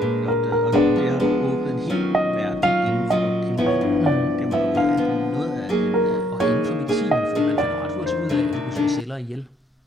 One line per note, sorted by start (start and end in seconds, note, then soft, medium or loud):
0.00 0.94 A#2 medium
0.00 0.69 G#3 soft
0.00 0.69 D4 medium
0.00 0.28 B4 medium
0.28 0.49 A#4 medium
0.52 0.75 A#4 medium
0.72 1.16 G#3 medium
0.72 1.16 B3 medium
0.72 1.16 D4 medium
0.72 1.65 D5 medium
0.96 1.88 F3 medium
1.20 1.87 G#3 medium
1.20 1.87 B3 soft
1.20 1.87 D4 medium
1.89 2.82 D#3 medium
1.89 2.57 F#3 soft
1.89 2.57 C#4 soft
1.89 2.58 F4 medium
2.15 2.63 D#5 medium
2.62 3.06 F#3 medium
2.62 3.06 C#4 medium
2.62 3.06 F4 medium
2.62 3.06 F5 loud
2.86 3.78 A#2 medium
3.10 3.53 F#3 medium
3.10 3.53 C#4 medium
3.10 3.54 F4 medium
3.10 3.54 D#5 medium
3.57 4.48 F3 soft
3.57 4.48 B3 medium
3.57 4.48 E4 medium
3.66 4.06 C#5 medium
3.81 4.73 G2 medium
4.06 4.53 D5 medium
4.51 4.94 F3 medium
4.51 4.95 B3 medium
4.51 4.95 E4 medium
4.51 4.76 E5 medium
4.75 5.67 D3 medium
4.75 5.43 F5 medium
4.97 5.65 F3 medium
4.97 5.65 B3 medium
5.69 6.61 F#3 medium
5.69 6.16 A#3 soft
5.69 6.16 D#4 soft
5.69 6.16 G#4 medium
5.94 6.42 A#4 medium
6.40 6.83 A#3 medium
6.40 6.83 D#4 medium
6.40 6.83 G#4 medium
6.40 7.13 C#5 medium
6.65 7.56 C#3 medium
6.88 7.31 A#3 medium
6.88 7.31 D#4 medium
6.88 7.31 G#4 medium
7.11 7.60 D#5 medium
7.35 8.25 D#3 medium
7.35 8.25 A3 soft
7.35 8.26 D4 medium
7.58 8.50 F2 medium
7.58 8.02 D5 medium
8.06 8.72 C5 medium
8.29 8.72 D#3 medium
8.29 8.73 A3 medium
8.29 8.73 D4 medium
8.53 9.00 C3 medium
8.76 9.00 D#3 medium
8.76 9.00 A3 medium
8.76 9.00 D4 medium